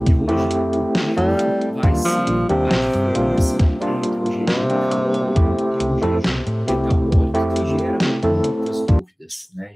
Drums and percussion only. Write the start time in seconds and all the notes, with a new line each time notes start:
0.06 kick, closed hi-hat
0.29 closed hi-hat
0.51 closed hi-hat
0.73 closed hi-hat
0.95 snare, closed hi-hat
1.18 closed hi-hat
1.39 closed hi-hat
1.61 closed hi-hat
1.83 kick, closed hi-hat
2.05 snare, closed hi-hat
2.27 closed hi-hat
2.49 closed hi-hat
2.71 snare, closed hi-hat
2.93 closed hi-hat
3.15 closed hi-hat
3.38 kick, closed hi-hat
3.60 kick, snare, closed hi-hat
3.82 closed hi-hat
4.03 closed hi-hat
4.26 closed hi-hat
4.48 snare, closed hi-hat
4.70 closed hi-hat
4.91 closed hi-hat
5.14 closed hi-hat
5.36 kick, closed hi-hat
5.59 closed hi-hat
5.80 closed hi-hat
6.03 closed hi-hat
6.24 snare, closed hi-hat
6.47 closed hi-hat
6.68 closed hi-hat
6.91 kick, closed hi-hat
7.12 kick, closed hi-hat
7.35 closed hi-hat
7.56 closed hi-hat
7.79 closed hi-hat
8.00 snare, closed hi-hat
8.23 closed hi-hat
8.44 closed hi-hat
8.66 closed hi-hat
8.88 kick, closed hi-hat